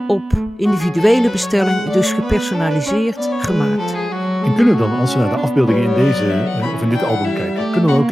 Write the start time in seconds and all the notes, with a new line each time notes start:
Already playing: B3
0.35 A3
0.65 G#3 F#4
0.81 F#3 G#4
0.97 A4
1.28 B4
1.43 C#5
1.59 G#3 F#5
1.90 A3 D5
2.06 C#5
2.23 B3 B4
2.54 D4 A4
2.70 B4
2.86 C#4 C#5
3.17 B3 D5
3.32 C#5
3.48 G#3 B4
3.79 F3 A4
3.96 G#4
4.12 F#3 F#4
4.42 G#3 A4
4.58 G#4
4.74 A3 F#4
4.90 B3
5.06 C#4
5.22 D4
5.36 B3 D4
5.68 G3 C#4 B4
5.84 B3 C#5
6.00 F#3 D5
6.30 E5
6.47 F#5
6.62 E3 C#4 B5
6.93 D4 G5
7.09 F#5
7.25 G3 E4 E5
7.56 A3 G4 D5
7.73 E5
7.88 A#3 F#4 F#5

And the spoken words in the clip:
op individuele bestelling, dus gepersonaliseerd, gemaakt. En kunnen we dan, als we naar de afbeeldingen in deze uh, of in dit album kijken, kunnen we ook